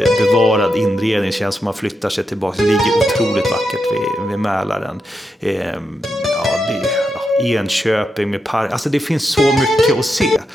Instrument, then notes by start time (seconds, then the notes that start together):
twelve-string acoustic guitar
0.05 B4
2.59 G#4
2.79 A#4
3.01 C#5
3.08 B4
3.15 C#5
3.45 B4
6.04 C#5
6.24 D5
6.44 E5
6.83 C#5
9.37 G#4
9.57 A4
9.79 B4
10.21 A4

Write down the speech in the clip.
bevarad inredning. Känns som man flyttar sig tillbaka. Det ligger otroligt vackert vid, vid Mälaren. Ehm, ja, det, ja, Enköping Köping med park. Alltså det finns så mycket att se.